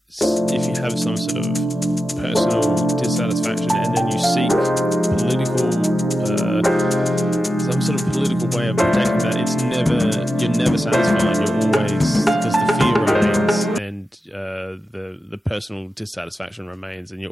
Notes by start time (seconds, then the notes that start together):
0.21 C3 F3 A3 D4 E4 F4 C5, shaker
0.36 shaker
0.48 shaker
0.63 shaker
0.75 shaker
0.90 shaker
1.02 shaker
1.17 shaker
1.29 shaker
1.43 shaker
1.55 shaker
1.70 shaker
1.82 shaker
1.97 shaker
2.09 shaker
2.35 A3 D4 E4 F4 C5, shaker
2.50 shaker
2.62 shaker
2.77 shaker
2.89 shaker
3.04 shaker
3.16 shaker
3.31 shaker
3.43 shaker
3.57 shaker
3.69 A5, shaker
3.84 shaker
3.96 G5, shaker
4.11 shaker
4.23 F5, shaker
4.49 G#3 D#4 F4 G4 A#4, shaker
4.58 C5
4.65 shaker
4.77 shaker
4.92 shaker
5.03 shaker
5.18 shaker
5.30 shaker
5.45 shaker
5.58 shaker
5.72 shaker
5.84 shaker
5.99 shaker
6.11 shaker
6.25 shaker
6.38 shaker
6.63 G#3 D#4 F4 G4 C5, shaker
6.79 shaker
6.91 shaker
7.06 shaker
7.18 shaker
7.33 shaker
7.45 shaker
7.59 shaker
7.72 shaker
7.86 shaker
7.98 shaker
8.13 shaker
8.25 shaker
8.40 shaker
8.52 shaker
8.78 A3 D4 E4 F4 C5, shaker
8.93 high conga, shaker
9.05 high conga, shaker
9.20 shaker
9.32 shaker
9.47 shaker
9.59 shaker
9.73 shaker
9.86 low conga, shaker
10.00 high conga, shaker
10.12 shaker
10.27 shaker
10.39 shaker
10.54 shaker
10.66 high conga, low conga, shaker
10.92 A3 D4 E4 F4 C5, shaker
11.07 high conga, shaker
11.19 high conga, shaker
11.34 shaker
11.46 shaker
11.61 shaker
11.73 cross-stick, shaker
11.88 shaker
12.00 low conga, shaker
12.15 high conga, shaker
12.27 F5, cross-stick, shaker
12.42 shaker
12.54 A5, shaker
12.69 cross-stick, shaker
12.80 C6, cross-stick, high conga, low conga, shaker
12.95 cross-stick
13.06 C3 F3 G#3 D#4 F4 G4 A#4, riser, shaker
13.15 C5
13.22 high conga, shaker
13.34 high conga, shaker
13.49 cross-stick, shaker
13.61 shaker